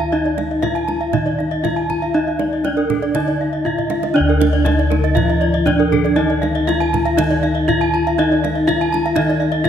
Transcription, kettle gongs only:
Already playing: D#3
0.13 D#4
0.64 D#4
1.13 D#3
1.63 D#4
2.15 D#4
2.64 D#4
3.14 D3
3.65 D#4
4.15 D4
4.20 D2
4.66 D#4
5.68 D#4
6.18 D#4
6.67 D#4
7.18 D#3
7.70 D#4
8.19 D#4
8.68 D#4
9.18 D#3
9.65 D#4

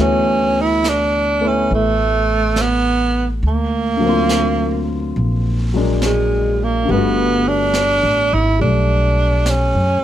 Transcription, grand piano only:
Already playing: E3 A3 B3 F#4 C#5
1.41 A3 B3 E4
3.97 D3 F#3
4.02 A#3 C4
4.09 F4
5.74 F#3 G#3 A#3 D4
6.85 D3 G3
6.91 A3 B3
6.96 F#4
8.59 G3 A3

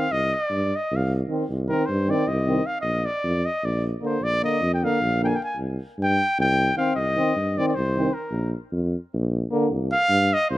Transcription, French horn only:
1.30 C4
1.69 C4
2.09 C4
2.47 C4
4.02 A#3
4.43 A#3
4.83 A#3
5.22 A#3
6.78 C4
7.17 C4
7.58 C4
7.96 C4
9.51 A#3

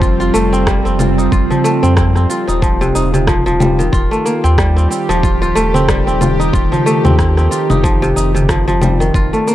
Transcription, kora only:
Already playing: D#3 F3 G3 A#3 C4
0.02 F4
0.20 F4
0.34 A3
0.53 C4
0.67 G3
0.85 C4
0.99 F4
1.18 D#4
1.32 F4
1.50 F3
1.64 A3
1.83 C4
1.97 C4
2.16 C4
2.30 F4
2.48 D#4
2.62 F3
2.81 C3
2.95 D#4
3.14 C3
3.28 F3
3.46 F3
3.60 G3
3.79 D#3
3.93 F4
4.11 A3
4.25 A#3
4.44 C4
4.58 G3
4.76 C4
4.90 C4
5.09 F3
5.23 F4
5.42 F4
5.55 A3
5.74 C4
5.89 G3
6.07 C4
6.21 F4
6.39 D#4
6.53 F4
6.72 F3
6.86 A3
7.05 C4
7.19 C4
7.37 C4
7.51 F4
7.70 D#4
7.84 F3
8.02 C3
8.16 D#4
8.35 C3
8.49 F3
8.68 F3
8.81 G3
9.00 D#3
9.15 F4
9.33 A3
9.47 A#3

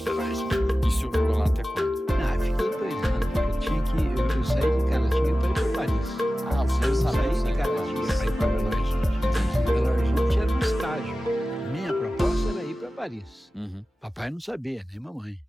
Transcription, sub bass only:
0.51 C2
1.14 D2
2.09 F1
3.04 F1
3.35 D1
3.67 F1
4.17 A1
4.48 A#1
4.61 C2
6.51 C2
6.83 A#1
7.14 F1
8.09 F1
8.41 D1
8.72 F1
9.22 A1
9.54 A#1
9.67 C2
12.20 F1

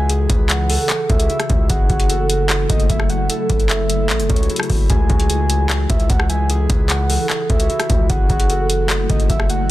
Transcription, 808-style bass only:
Already playing: C#2
0.30 C#2
1.10 C#2
1.50 C#2
1.70 F#1
1.90 F#1
2.70 F#1
2.90 F#1
3.50 F#1
4.10 A1
4.20 F#1
4.30 C#2
4.70 F#1
4.90 C#2
5.09 C#2
5.90 C#2
6.10 C#2
6.70 C#2
7.50 C#2
7.90 C#2
8.10 F#1
8.30 F#1
9.10 F#1
9.30 F#1

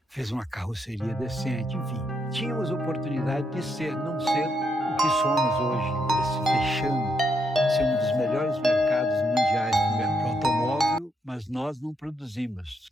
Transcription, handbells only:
4.27 G#5
4.99 C6
5.37 A#5
6.10 A#5
6.46 G5
7.19 F5
7.56 D#5
8.65 D#5
9.37 G5
9.73 G#5
10.45 A#5
10.81 G#5

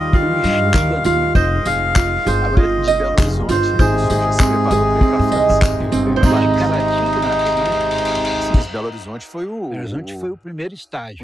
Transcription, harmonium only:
Already playing: D#3 G3 F4
1.36 G#3
3.78 C3 D#4
6.23 C3 G#3 D#4

